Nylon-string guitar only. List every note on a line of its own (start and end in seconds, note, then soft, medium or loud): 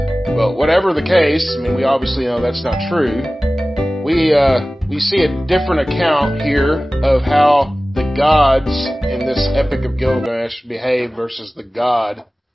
0.27 0.52 B3 medium
0.27 0.52 D4 medium
0.27 0.52 G4 medium
0.98 1.22 A3 medium
0.98 1.22 D4 medium
0.98 1.22 F#4 medium
1.67 1.92 B3 medium
1.67 1.92 E4 medium
1.67 1.92 G4 medium
2.37 2.61 C4 medium
2.37 2.61 E4 medium
2.37 2.62 G4 medium
3.06 3.31 B3 medium
3.06 3.31 D4 medium
3.06 3.31 G4 medium
3.77 4.02 B3 medium
3.77 4.02 D4 medium
3.77 4.02 G4 medium
4.48 4.72 C4 medium
4.48 4.72 E4 medium
4.48 4.72 G4 medium
5.17 5.41 C4 loud
5.17 5.42 E4 medium
5.17 5.42 G4 loud
5.87 6.11 D4 medium
5.87 6.12 F#4 medium
5.87 6.12 A4 medium
6.56 6.81 D4 medium
6.56 6.81 F#4 medium
6.56 6.81 A4 medium
7.26 7.51 C4 medium
7.26 7.51 E4 medium
7.26 7.51 G4 medium
7.96 8.21 C4 medium
7.96 8.21 E4 medium
7.96 8.21 G4 loud
8.66 8.91 B3 medium
8.66 8.91 D4 medium
8.66 8.91 G4 medium
9.36 9.61 B3 medium
9.36 9.61 D4 medium
9.36 9.61 G4 medium
10.05 10.26 C4 medium
10.05 10.26 E4 medium
10.05 10.26 G4 medium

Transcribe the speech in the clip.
Well, whatever the case, I mean, we obviously know that's not true. We uh, we see a different account here of how the gods in this epic of Gilgamesh behave versus the God